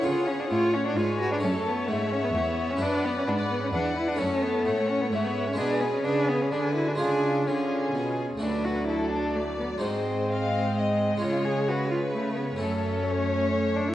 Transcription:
X:1
M:3/4
L:1/16
Q:1/4=129
K:F#m
V:1 name="Violin section"
f8 g4 | a4 f8 | f8 d4 | a4 f4 f4 |
g4 g4 g4 | g4 g6 z2 | d12 | ^d12 |
c12- | c12 |]
V:2 name="Violin section"
c4 c4 B4 | A4 e8 | d4 d4 f4 | c4 c4 e4 |
B4 B4 B4 | G4 G6 z2 | B4 A4 d4 | ^B4 ^e4 ^d4 |
c4 B8 | A4 c8 |]
V:3 name="Viola section"
G4 c4 c4- | c12 | B8 B4 | A8 c4 |
G4 G4 G2 F2 | ^E4 E6 z2 | F,12 | G,12- |
G,12 | A,12 |]
V:4 name="Cello"
^E2 C D E2 C D E2 F D | C2 B,2 A,2 C B, A, B,2 C | D2 B, C D2 B, C D2 E D | C2 B,2 A,2 C B, A, B,2 C |
D2 B, C D2 B, C D2 E D | D4 C6 z2 | D2 F2 E2 D2 A,2 B,2 | ^B,12 |
^E2 G2 F2 E2 A,2 B,2 | C8- C2 D E |]
V:5 name="Harpsichord"
[B,C]12 | [A,C]4 z8 | [B,F]12 | [A,CF]12 |
[G,B,G]12 | [G,^EG]12 | [A,DF]12 | [G,^DF]12 |
[G,C]12 | [A,C]12 |]
V:6 name="Harpsichord" clef=bass
C,4 A,,4 G,,4 | F,,4 G,,4 E,,4 | F,,4 G,,4 E,,4 | F,,4 A,,4 G,,4 |
B,,4 C,4 D,4 | C,4 D,4 B,,4 | D,,12 | G,,12 |
C,12 | F,,12 |]
V:7 name="Cello section" clef=bass
C,4 A,,4 G,,4 | F,,4 G,,4 E,,4 | F,,4 G,,4 E,,4 | F,,4 A,,4 G,,4 |
B,,4 C,4 D,4 | C,4 D,4 B,,4 | D,,12 | G,,12 |
C,12 | F,,12 |]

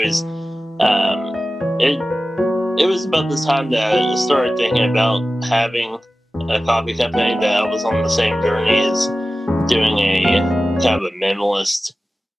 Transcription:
X:1
M:6/8
L:1/16
Q:3/8=77
K:E
V:1 name="Grand piano"
z6 f2 e2 d2 | c3 ^A B2 c6 | z6 f3 d c2 | B8- B2 z2 |
z6 f2 e2 d2 | c3 ^A B2 c6 | [K:C#dor] z6 ^e2 d2 c2 |]
V:2 name="Grand piano"
E,6 [G,B,E]6 | E,6 [F,^A,F]6 | D,6 [F,B,F]6 | [B,,B,D]6 z6 |
E,,6 [G,B,E]6 | E,,6 [^A,CF]6 | [K:C#dor] [E,,G,CE]6 [^E,,G,B,C]6 |]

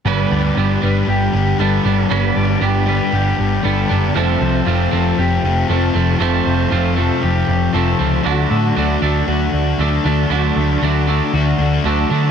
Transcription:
X:1
M:4/4
L:1/8
Q:1/4=117
K:G
V:1 name="Clean electric guitar"
B d G B G2 A2 | B d G B G2 A2 | A c =F A G2 A2 | A c =F A G2 A2 |
F A F A F2 A2 | F A F A F2 A2 |]
V:2 name="Overdriven electric guitar"
[G,,D,G,B,D]2 [D,G,B,D] [G,B,D]3 [D,G,B,D] [G,B,D] | [G,,D,G,B,D]2 [D,G,B,D] [G,B,D]3 [D,G,B,D] [G,B,D] | [=F,,C,=F,A,C]2 [C,F,A,C] [F,A,C]3 [C,F,A,C] [F,A,C] | [=F,,C,=F,A,C]2 [C,F,A,C] [F,A,C]3 [C,F,A,C] [F,A,C] |
[D,F,A,D]2 [D,F,A,D] [F,A,D]3 [D,F,A,D] [F,A,D] | [D,F,A,D]2 [D,F,A,D] [F,A,D]3 [D,F,A,D] [F,A,D] |]
V:3 name="Distorted electric guitar" clef=bass
[G,,D,G,] [D,G,] [G,,D,G,] [D,G,] [G,,D,G,] [D,G,] [G,,D,G,] [D,G,] | [G,,D,G,] [D,G,] [G,,D,G,] [D,G,] [G,,D,G,] [D,G,] [G,,D,G,] [D,G,] | [=F,,C,=F,] [C,F,] [F,,C,F,] [C,F,] [F,,C,F,] [C,F,] [F,,C,F,] [C,F,] | [=F,,C,=F,] [C,F,] [F,,C,F,] [C,F,] [F,,C,F,] [C,F,] [F,,C,F,] [C,F,] |
[D,A,D] [A,D] [D,A,D] [A,D] [D,A,D] [A,D] [D,A,D] [A,D] | [D,A,D] [A,D] [D,A,D] [A,D] [D,A,D] [A,D] [D,A,D] [A,D] |]
V:4 name="Picked electric bass" clef=bass
G,,, D,, G,,, G,,, G,,, G,,, G,,, G,,, | G,,, G,,, G,,,2 G,,, G,,, G,,, F,,, | =F,,, C,, F,,, F,,, F,,, F,,, F,,, F,,, | =F,,, F,,, F,,,2 F,,, F,,, F,,, ^C,, |
D,, A,, D,, D,, D,, D,, D,, D,, | D,, D,, D,,2 D,, D,, D,, D, |]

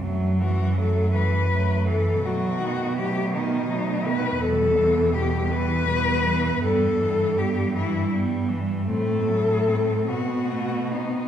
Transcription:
X:1
M:6/8
L:1/8
Q:3/8=54
K:Em
V:1 name="Cello"
z F A B2 A | F2 G ^D2 B | A2 G B3 | A2 G E z2 |
A3 F2 ^D |]
V:2 name="Cello"
A, F, A, F, A, F, | A, B, A, B, A, B, | G, B, G, B, G, B, | B, G, B, G, B, G, |
C A, C C B, C |]
V:3 name="Cello" clef=bass
F, E, F, E, F, E, | F, ^D, F, D, F, D, | B,, E, B,, E, B,, E, | G, E, G, E, G, E, |
A, F, A, B, A, B, |]
V:4 name="Cello" clef=bass
F,,6 | B,,6 | E,,6 | G,,6 |
A,,3 B,,3 |]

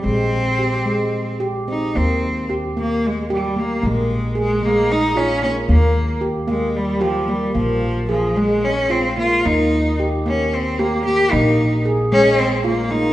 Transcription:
X:1
M:7/8
L:1/8
Q:1/4=113
K:Ebmix
V:1 name="Cello"
C4- C z E | C2 z B, A, G, B, | A,2 A, B, E D D | B,2 z A, G, F, G, |
F,2 F, A, D C F | E2 z D C B, G | E2 z D C B, E |]
V:2 name="Handpan"
A,2 G A,2 G C | B,2 G B,2 G B, | B,2 A A,2 F B, | B,2 G B,2 G B, |
B,2 A A,2 F B, | B,2 G B,2 G B, | B,2 A A,2 F B, |]
V:3 name="Upright bass" clef=bass
B,,,6- B,,, | E,,6- E,, | B,,,6- B,,, | E,,6- E,, |
B,,,6- B,,, | E,,6- E,, | B,,,6- B,,, |]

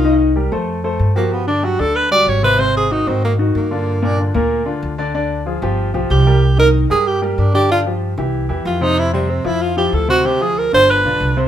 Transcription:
X:1
M:4/4
L:1/8
Q:1/4=188
K:Gm
V:1 name="Tenor saxophone"
F z6 B, | =B, D ^F A =B d ^c B | c _A E C B, z B,2- | B, D z6 |
z6 G2- | [K:Fdor] G B z A G B, D G | F z4 z F E | =E G, C E F G =A ^F |
G A B c =B3 z |]
V:2 name="Grand piano"
[E,Ee]2 [G,GB] [A,Ac]2 [A,Ac]2 [F,^FG]- | [F,^FG] [D,Dd] [^F,FG] [D,Dd]2 [G,FG]2 [C,Cc] | [C,Cc]2 [E,E_G] [E,EG]2 [E,EG]2 [D,DF]- | [D,DF] [B,,B,B] [D,DF] [B,,B,B]2 [D,DF]2 [D,Dd] |
[D,Dd]2 [F,F_A] [F,FG]2 [F,FG]2 [G,GB] | [K:Fdor] z [E,Ee]2 [G,GB]2 [G,GB]2 [D,Dd] | [D,Dd] [F,FG]2 [=E,=EG]2 [E,EG]2 [C,Cc]- | [C,Cc] [C,Cc]2 [F,=EF]2 [F,EF]2 [C,Cc] |
[C,Cc] [F,FA]2 [D,DF]2 [D,DF]2 [C,Cc] |]
V:3 name="Upright bass" clef=bass
C,,3 F,,3 G,,2- | G,,3 D,,3 _A,,,2- | _A,,,3 _A,,3 G,,2- | G,,3 D,,3 D,,2- |
D,,3 G,,,2 =B,,, C,,2- | [K:Fdor] C,,3 G,,3 G,,2- | G,,3 C,,2 =E,, F,,2- | F,,3 F,,3 D,,2- |
D,,3 G,,,2 =B,,, C,,2 |]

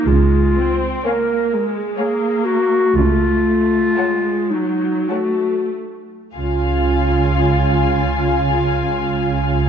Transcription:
X:1
M:3/4
L:1/8
Q:1/4=54
K:Db
V:1 name="Violin section"
z2 a2 a2 | z2 =a2 a2 | a6 |]
V:2 name="Violin section"
z2 [df]2 [df]2 | z2 [dg]2 [dg]2 | f6 |]
V:3 name="Clarinet"
F2 B z A G | F3 E G z | F6 |]
V:4 name="Viola section"
A, C B, A, B,2 | =A,2 _A, G, =A, z | F6 |]
V:5 name="Cello section" clef=bass
D,2 z4 | D,2 z4 | D,6 |]
V:6 name="Double bass section" clef=bass
D,,2 z4 | D,,2 z4 | D,,6 |]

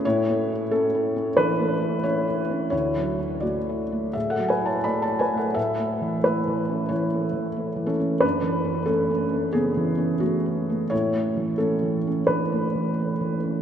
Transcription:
X:1
M:4/4
L:1/16
Q:1/4=89
K:A
V:1 name="Felt piano"
[Ec]4 [CA]4 [DB]4 [Ec]4 | [Ec]4 [Fd]4 [Ge] [Af] [Bg] [ca] [db] [ca] [Bg] [Af] | [Ae]4 [EB]4 [Ec]6 [CA]2 | [DB]4 [CA]4 [B,G]4 [A,F]4 |
[Ec]4 [CA]4 [DB]8 |]
V:2 name="Felt piano"
(3A,,2 A,2 E2- (3E2 E2 C2 (3E,2 A,2 E2 (3C2 E2 C2 | (3D,,2 F,2 E2 (3A,2 E2 A,2 (3A,,2 F,2 E2 (3A,2 E2 A,2 | (3A,,2 A,2 E,2 (3A,2 E,2 C2 (3E,2 A,2 E,2 (3A,2 E,2 C2 | (3F,,2 E,2 C2 (3A,2 C2 A,2 (3C,2 E,2 C2- (3C2 C2 A,2 |
(3A,,2 A,2 E,2 (3A,2 E,2 C2 (3E,2 A,2 E,2 (3A,2 E,2 C2 |]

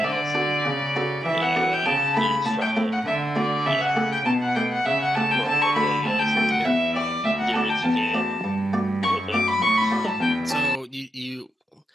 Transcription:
X:1
M:3/4
L:1/16
Q:1/4=100
K:D
V:1 name="Violin"
d8 e f2 g | a2 b2 a g2 f e2 d2 | e f2 g a f g f e f a g | a c' b2 a g2 f e2 d2 |
e f a g a4 z4 | c'2 d' b c' b2 a g2 a2 |]
V:2 name="Harpsichord"
z2 [DFA]4 [DFA]4 [DFA]2 | z2 [A,EA]4 [A,EA]2 z2 [A,FA]2 | z2 [A,GA]4 [A,GA]4 [A,GA]2 | z2 [A,FA]4 [A,FA]2 z2 [Gc]2 |
z2 [A,Fd]4 [A,Fd]4 [A,Fd]2 | z2 [A,Fd]4 [A,Fd]2 z2 [CGc]2 |]
V:3 name="Harpsichord" clef=bass
D,4 C,4 E,4 | C,4 A,,4 D,4 | C,4 B,,4 C,4 | D,4 D,,4 E,,4 |
D,,4 E,,4 G,,4 | F,,4 A,,4 E,,4 |]
V:4 name="Cello" clef=bass
D,4 C,4 E,4 | C,4 A,,4 D,4 | C,4 B,,4 C,4 | D,4 D,,4 E,,4 |
D,,4 E,,4 G,,4 | F,,4 A,,4 E,,4 |]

